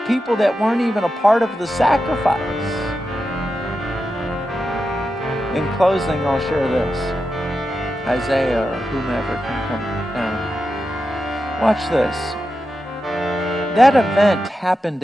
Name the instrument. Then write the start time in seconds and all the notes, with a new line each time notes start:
pipe organ
Already playing: D4 F4
0.26 C4 G4
0.60 A3
0.78 B3
0.96 C4 A4
1.30 B4
1.65 F1 F2 C4 A4
1.83 G1 G2
2.00 A1 A2
2.35 F1 F2 D4
2.52 G1 G2
2.70 A1 A2
3.05 A1 A2 C4 F4
3.23 F1 F2
3.59 G1 G2
3.76 A1 A2 D4
3.94 E4
4.11 F1 F2 D4
4.29 C4
4.47 G1 G2 A#3 G4
4.64 A1 A2
4.82 A#1 A#2
5.17 C2 C3 A3
5.35 A1 A2
5.52 G1 G2 A#3
5.88 F1 F2 C4 A4
6.24 D1 D2
6.41 E1 E2
6.59 F1 F2 D4
6.95 E4
7.30 F1 F2 D4 A4 D5
7.48 E5
7.66 G1 G2 F5
8.02 A1 A2 F4 D5
8.19 E5
8.36 A1 A2 F5
8.72 G1 G2 E4 G4 G5
8.89 E5
9.24 F5
9.42 A1 A2 C#4 E4 G5
9.61 D4
9.78 G1 G2 E4 E5
9.96 F4
10.14 D2 D3 D4 F4 F5
10.32 E4
10.49 F4
10.68 G4
10.85 F4
11.03 E4
11.21 D4
11.39 C4
11.57 D4
11.75 E4
11.93 F4
12.11 G4
12.29 F4
12.48 E4
12.65 D4
12.84 C4
13.02 F2 F3 D4 A4 D5
13.20 E5
13.37 F5
13.73 G2 G3 G4 D5
13.90 E5
14.08 F5
14.43 F2 F3 A3 F5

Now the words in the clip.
people that weren't even a part of the sacrifice. In closing, I'll share this. Isaiah or whomever can come down. Watch this that event happened